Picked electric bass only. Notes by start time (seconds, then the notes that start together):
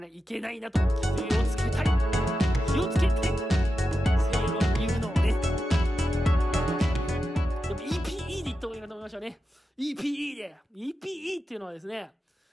0.76 F#2
1.03 F#1
1.17 muted picked electric bass stroke
1.31 F#2
1.58 F#1
1.73 F#1
1.86 F#2
2.13 F#1
2.28 muted picked electric bass stroke
2.41 F#2
2.68 F#1
2.96 F#2
3.23 F#1
3.38 muted picked electric bass stroke
3.51 F#2
3.78 F#1
3.93 F#1
4.06 F#2
4.33 F#1
4.61 F#2
4.88 E1
5.16 E2
5.43 E1
5.58 muted picked electric bass stroke
5.71 E2
5.98 E1
6.13 E1
6.26 E2
6.53 E1
6.81 E2
7.09 E1
7.36 E2
7.64 E1
7.78 muted picked electric bass stroke
7.91 E2
8.19 E1
8.33 E1
8.46 E2
8.61 muted picked electric bass stroke
8.74 E1
8.88 muted picked electric bass stroke
9.01 E2
9.29 E1